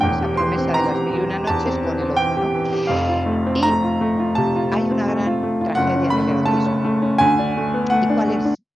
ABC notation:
X:1
M:4/4
L:1/16
Q:1/4=84
K:Cmix
V:1 name="Grand piano"
g2 c'2 b4 a4 g4 | f4 b4 a6 z2 | [K:F#m] f2 b2 a4 g4 f4 |]
V:2 name="Grand piano"
[E,,,E,,] G E, C E, G E, G E,, C E, C E, G E, G | [F,,,F,,] F A, C A, F A, F C, F A, C A, F A, F | [K:F#m] [F,,,F,,] C A, C, A, C A, C D,, D A, B, A, D A, D |]